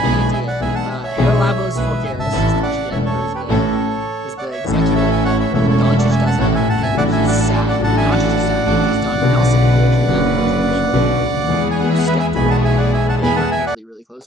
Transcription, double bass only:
X:1
M:4/4
L:1/8
Q:1/4=105
K:Amix
V:1 name="Double bass" clef=bass
B,,, z B,,, z B,,, z B,,, G,,, | A,,, z E,,, z A,,, z3 | [K:A] A,,,3 E,,,3 A,,, =G,,, | A,,,3 A,,,3 A,,, A,,, |
B,,,3 F,,,3 B,,, D,, | E,,3 B,,,3 E,, z |]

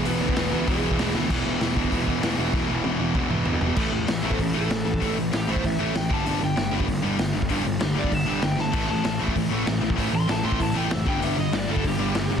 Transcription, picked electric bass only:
X:1
M:4/4
L:1/8
Q:1/4=194
K:Emix
V:1 name="Picked electric bass" clef=bass
E,,, D,, E,,, D,, E,,, E,,, E,,, D,, | E,,, E,,, E,,, D,, E,,, E,,, E,,, E,,, | E,,, E,,, E,,, E,,, E,,, E,,, D,, E,,, | [K:Glyd] A,,, A,,, A,,, A,,, A,,, A,,, A,,, A,,, |
A,,, A,,, A,,, A,,, A,,, A,,, A,,, G,,, | G,,, G,,, G,,, G,,, G,,, G,,, G,,, G,,, | G,,, G,,, G,,, G,,, G,,, G,,, G,,, G,,, | A,,, A,,, A,,, A,,, A,,, A,,, A,,, A,,, |
A,,, A,,, A,,, A,,, A,,, A,,, F,,, G,,, | G,,, G,,, G,,, G,,, G,,, G,,, G,,, G,,, |]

